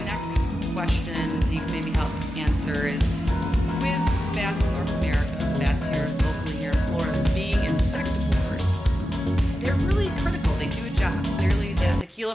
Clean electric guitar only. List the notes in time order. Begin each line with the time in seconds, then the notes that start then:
0.08 E4 F#4 A#4
0.50 muted clean electric guitar stroke
0.62 muted clean electric guitar stroke
1.15 E4 F#4 A#4
1.56 E4 F#4 A#4
1.95 E4 F#4 A#4
2.36 muted clean electric guitar stroke
2.48 muted clean electric guitar stroke
2.63 muted clean electric guitar stroke
2.74 muted clean electric guitar stroke
3.28 E4 F#4 A#4
3.68 E4 F#4 A#4
3.81 A#5
4.07 E4 F#4 A#4 C#5
4.48 muted clean electric guitar stroke
4.60 D#4 E4 B4 C#5
4.87 D#4 E4 B4 C#5
5.28 muted clean electric guitar stroke
5.40 D#4 E4 B4 E5
5.81 D#4 E4 B4 D#5
6.19 D#4 E4 B4 C#5
6.61 muted clean electric guitar stroke
6.72 D#4 E4 B4 C#5
6.99 D#4 E4 B4 C#5
7.41 muted clean electric guitar stroke
7.52 D#4 E4 B4 C#5
7.93 D#4 E4 B4 C#5
8.32 D#4 E4 B4 C#5
8.59 E4 F#4 A#4 C#5
9.11 E4 F#4 A#4 C#5
9.53 muted clean electric guitar stroke
9.64 E4 F#4 A#4 C#5
10.06 E4 F#4 A#4 C#5
10.44 E4 F#4 A#4 D#5
10.86 muted clean electric guitar stroke
10.98 E4 F#4 A#4 C#5
11.24 E4 F#4 A#4 E5
11.66 muted clean electric guitar stroke
11.77 E4 F#4 A#4 C#5